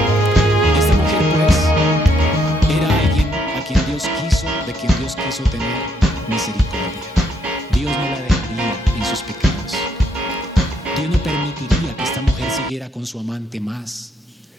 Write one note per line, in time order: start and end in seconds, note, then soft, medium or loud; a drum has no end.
0.00 0.22 C3 loud
0.00 0.22 G#3 medium
0.00 0.22 A#3 medium
0.00 0.60 C4 medium
0.00 0.23 F4 loud
0.00 0.15 G#4 medium
0.00 0.96 G#4 loud
0.00 0.60 A#4 loud
0.00 3.15 A#4 medium
0.00 0.60 D#5 medium
0.00 0.62 F5 medium
0.00 3.15 G#5 medium
0.00 0.62 C6 loud
0.07 0.27 G#2 loud
0.07 muted clean electric guitar stroke medium
0.07 open hi-hat medium
0.07 tambourine medium
0.21 0.47 C3 medium
0.21 0.47 G#3 medium
0.21 0.47 A#3 medium
0.21 0.47 F4 medium
0.21 muted clean electric guitar stroke soft
0.21 closed hi-hat medium
0.21 tambourine soft
0.35 0.55 G#2 loud
0.35 muted clean electric guitar stroke soft
0.35 kick loud
0.35 snare loud
0.35 clap medium
0.35 closed hi-hat medium
0.35 tambourine loud
0.49 0.64 C3 medium
0.49 0.63 G#3 medium
0.49 0.63 A#3 medium
0.49 0.65 F4 medium
0.49 muted clean electric guitar stroke soft
0.49 closed hi-hat soft
0.63 1.03 D#2 loud
0.63 1.26 C#3 loud
0.63 1.27 G#3 medium
0.63 3.15 A#3 medium
0.63 1.27 A#3 loud
0.63 0.77 C#4 medium
0.63 1.27 D#4 loud
0.63 3.15 G#4 medium
0.63 0.77 G#4 medium
0.63 0.77 A#4 medium
0.63 3.14 D#5 medium
0.63 3.16 D#5 medium
0.63 3.16 C#6 medium
0.63 open hi-hat medium
0.63 tambourine medium
0.78 muted clean electric guitar stroke medium
0.78 closed hi-hat soft
0.78 tambourine soft
0.91 2.09 D#4 loud
0.91 muted clean electric guitar stroke soft
0.91 kick loud
0.91 closed hi-hat medium
0.91 tambourine medium
1.05 1.18 C#4 medium
1.05 1.19 G#4 medium
1.05 1.19 A#4 medium
1.05 snare soft
1.05 closed hi-hat soft
1.20 1.30 D#3 loud
1.20 1.30 C#4 medium
1.20 1.31 G#4 medium
1.20 1.31 A#4 medium
1.20 open hi-hat medium
1.20 tambourine soft
1.33 1.59 C#3 medium
1.33 1.44 D#3 loud
1.33 1.59 G#3 medium
1.33 1.59 A#3 medium
1.33 1.60 D#4 medium
1.33 muted clean electric guitar stroke soft
1.33 closed hi-hat soft
1.33 tambourine soft
1.48 1.59 D#2 loud
1.48 kick loud
1.48 snare loud
1.48 clap medium
1.48 closed hi-hat medium
1.48 tambourine medium
1.63 1.72 D#2 medium
1.63 1.88 C#3 medium
1.63 1.88 G#3 medium
1.63 1.88 A#3 medium
1.63 1.89 D#4 loud
1.63 muted clean electric guitar stroke soft
1.63 closed hi-hat medium
1.76 1.96 D#3 medium
1.76 1.90 C#4 medium
1.76 1.90 G#4 medium
1.76 1.89 A#4 loud
1.76 open hi-hat medium
1.76 tambourine medium
1.90 2.41 C#3 medium
1.90 2.41 G#3 medium
1.90 2.42 A#3 medium
1.90 2.42 D#4 medium
1.90 muted clean electric guitar stroke soft
1.90 closed hi-hat soft
2.05 2.25 D#2 loud
2.05 2.38 C#4 loud
2.05 muted clean electric guitar stroke soft
2.05 kick loud
2.05 closed hi-hat medium
2.05 tambourine medium
2.19 2.33 C#4 medium
2.19 2.33 G#4 medium
2.19 2.32 A#4 loud
2.19 closed hi-hat medium
2.33 2.53 D#3 loud
2.33 2.63 D#4 medium
2.33 muted clean electric guitar stroke soft
2.33 open hi-hat medium
2.33 tambourine medium
2.48 2.73 C#3 medium
2.48 2.73 G#3 medium
2.48 2.73 A#3 medium
2.48 2.74 D#4 medium
2.48 muted clean electric guitar stroke medium
2.48 closed hi-hat medium
2.62 2.82 D#3 medium
2.62 3.03 D#4 medium
2.62 muted clean electric guitar stroke soft
2.62 kick loud
2.62 high tom medium
2.62 tambourine loud
2.75 3.13 C#3 medium
2.75 3.14 G#3 medium
2.75 3.14 A#3 medium
2.75 3.14 D#4 medium
2.75 muted clean electric guitar stroke medium
2.90 3.10 C2 medium
2.90 3.10 C#4 medium
2.90 3.04 G#4 medium
2.90 3.03 A#4 medium
2.90 mid tom loud
2.90 tambourine medium
3.04 muted clean electric guitar stroke medium
3.04 floor tom loud
3.04 tambourine soft
3.18 7.69 C#4 medium
3.18 12.24 G#4 medium
3.18 5.16 A#4 medium
3.18 5.15 E5 medium
3.18 muted clean electric guitar stroke soft
3.18 kick medium
3.18 closed hi-hat medium
3.18 tambourine medium
3.32 3.46 C#4 medium
3.32 3.46 E4 medium
3.32 3.46 A#4 medium
3.32 closed hi-hat soft
3.47 3.57 C#4 medium
3.47 3.57 E4 medium
3.47 3.58 A#4 medium
3.47 tambourine soft
3.60 muted clean electric guitar stroke soft
3.60 closed hi-hat soft
3.60 tambourine soft
3.74 kick medium
3.74 snare medium
3.74 clap medium
3.74 closed hi-hat medium
3.74 tambourine medium
3.89 muted clean electric guitar stroke soft
3.89 closed hi-hat soft
4.04 4.17 C#4 medium
4.04 4.17 E4 medium
4.04 4.17 A#4 medium
4.04 tambourine medium
4.18 muted clean electric guitar stroke soft
4.18 closed hi-hat soft
4.32 muted clean electric guitar stroke soft
4.32 kick loud
4.32 closed hi-hat soft
4.32 tambourine medium
4.47 4.59 C#4 medium
4.47 4.60 E4 medium
4.47 4.59 A#4 medium
4.47 closed hi-hat soft
4.61 muted clean electric guitar stroke soft
4.61 tambourine medium
4.75 muted clean electric guitar stroke soft
4.75 closed hi-hat soft
4.88 muted clean electric guitar stroke soft
4.88 kick loud
4.88 snare medium
4.88 clap medium
4.88 closed hi-hat medium
4.88 tambourine loud
5.03 muted clean electric guitar stroke soft
5.03 closed hi-hat soft
5.17 5.31 C#4 medium
5.17 5.31 G#4 medium
5.17 7.71 A#4 medium
5.17 5.31 A#4 medium
5.17 7.71 D#5 medium
5.17 tambourine soft
5.31 muted clean electric guitar stroke soft
5.31 closed hi-hat soft
5.31 tambourine soft
5.45 muted clean electric guitar stroke soft
5.45 kick medium
5.45 closed hi-hat medium
5.45 tambourine soft
5.60 5.73 C#4 medium
5.60 5.74 G#4 medium
5.60 5.73 A#4 medium
5.60 snare soft
5.60 closed hi-hat soft
5.74 5.84 C#4 medium
5.74 5.85 G#4 medium
5.74 5.85 A#4 medium
5.74 tambourine soft
5.88 muted clean electric guitar stroke soft
5.88 closed hi-hat soft
6.01 kick loud
6.01 snare loud
6.01 clap medium
6.01 closed hi-hat medium
6.01 tambourine medium
6.16 muted clean electric guitar stroke medium
6.16 closed hi-hat soft
6.31 6.44 C#4 medium
6.31 6.45 G#4 medium
6.31 6.44 A#4 loud
6.31 tambourine medium
6.45 muted clean electric guitar stroke soft
6.45 closed hi-hat soft
6.59 muted clean electric guitar stroke soft
6.59 kick loud
6.59 closed hi-hat medium
6.59 tambourine medium
6.73 6.86 C#4 medium
6.73 6.87 G#4 medium
6.73 6.86 A#4 medium
6.73 closed hi-hat soft
6.87 muted clean electric guitar stroke soft
6.87 tambourine soft
7.01 muted clean electric guitar stroke soft
7.01 closed hi-hat medium
7.01 tambourine soft
7.15 muted clean electric guitar stroke soft
7.15 kick medium
7.15 snare medium
7.15 clap medium
7.15 closed hi-hat medium
7.15 tambourine loud
7.30 muted clean electric guitar stroke soft
7.30 closed hi-hat soft
7.44 7.57 C#4 medium
7.44 7.58 G#4 medium
7.44 7.57 A#4 medium
7.44 tambourine medium
7.58 muted clean electric guitar stroke soft
7.58 closed hi-hat soft
7.58 tambourine soft
7.73 12.24 A#3 medium
7.73 9.70 F4 medium
7.73 9.70 C5 medium
7.73 muted clean electric guitar stroke soft
7.73 kick medium
7.73 closed hi-hat medium
7.73 tambourine medium
7.87 8.00 C4 medium
7.87 8.00 F4 medium
7.87 8.00 A#4 medium
7.87 closed hi-hat soft
7.87 tambourine soft
8.01 8.12 C4 medium
8.01 8.12 F4 medium
8.01 8.12 A#4 medium
8.01 tambourine soft
8.15 muted clean electric guitar stroke soft
8.15 closed hi-hat soft
8.29 kick loud
8.29 snare medium
8.29 clap medium
8.29 closed hi-hat medium
8.29 tambourine medium
8.44 muted clean electric guitar stroke soft
8.44 closed hi-hat soft
8.58 8.71 C4 medium
8.58 8.72 F4 medium
8.58 8.71 A#4 loud
8.58 tambourine medium
8.72 muted clean electric guitar stroke soft
8.72 closed hi-hat soft
8.86 muted clean electric guitar stroke soft
8.86 kick loud
8.86 closed hi-hat medium
8.86 tambourine medium
9.01 9.13 C4 medium
9.01 9.14 F4 medium
9.01 9.14 A#4 medium
9.01 closed hi-hat soft
9.15 muted clean electric guitar stroke soft
9.15 tambourine medium
9.29 muted clean electric guitar stroke soft
9.29 closed hi-hat soft
9.43 muted clean electric guitar stroke soft
9.43 kick medium
9.43 snare loud
9.43 clap medium
9.43 closed hi-hat medium
9.43 tambourine loud
9.58 muted clean electric guitar stroke soft
9.58 closed hi-hat soft
9.71 9.85 C#4 medium
9.71 12.25 D#4 medium
9.71 9.86 G#4 medium
9.71 9.86 A#4 medium
9.71 12.70 C#5 medium
9.71 tambourine medium
9.85 muted clean electric guitar stroke soft
9.85 closed hi-hat soft
9.85 tambourine soft
10.00 muted clean electric guitar stroke soft
10.00 kick medium
10.00 closed hi-hat medium
10.00 tambourine medium
10.14 10.28 C#4 medium
10.14 10.28 G#4 medium
10.14 10.28 A#4 medium
10.14 closed hi-hat soft
10.14 tambourine soft
10.29 10.39 C#4 medium
10.29 10.39 G#4 medium
10.29 10.40 A#4 medium
10.29 tambourine soft
10.42 muted clean electric guitar stroke soft
10.42 closed hi-hat soft
10.56 kick loud
10.56 snare loud
10.56 clap medium
10.56 closed hi-hat medium
10.56 tambourine medium
10.70 muted clean electric guitar stroke medium
10.70 closed hi-hat soft
10.85 10.99 C#4 loud
10.85 10.99 G#4 medium
10.85 10.99 A#4 medium
10.85 tambourine soft
10.99 muted clean electric guitar stroke soft
10.99 closed hi-hat soft
11.14 muted clean electric guitar stroke soft
11.14 kick medium
11.14 closed hi-hat soft
11.14 tambourine medium
11.28 11.42 C#4 medium
11.28 11.42 G#4 medium
11.28 11.41 A#4 medium
11.28 closed hi-hat soft
11.42 muted clean electric guitar stroke soft
11.42 tambourine medium
11.56 muted clean electric guitar stroke soft
11.56 closed hi-hat soft
11.56 tambourine soft
11.70 muted clean electric guitar stroke soft
11.70 kick medium
11.70 snare loud
11.70 clap medium
11.70 closed hi-hat medium
11.70 tambourine loud
11.84 muted clean electric guitar stroke soft
11.84 closed hi-hat soft
11.98 12.19 C#4 medium
11.98 12.13 G#4 medium
11.98 12.12 A#4 medium
11.98 tambourine soft
12.13 muted clean electric guitar stroke soft
12.13 closed hi-hat soft
12.13 tambourine soft
12.27 12.70 A#3 medium
12.27 12.70 E4 medium
12.27 12.70 G#4 medium
12.27 muted clean electric guitar stroke soft
12.27 kick loud
12.27 closed hi-hat medium
12.27 tambourine medium
12.41 12.55 C#4 medium
12.41 12.55 E4 medium
12.41 12.55 A#4 medium
12.41 snare soft
12.41 closed hi-hat soft
12.56 12.66 C#4 medium
12.56 12.67 E4 medium
12.56 12.67 A#4 medium
12.56 tambourine soft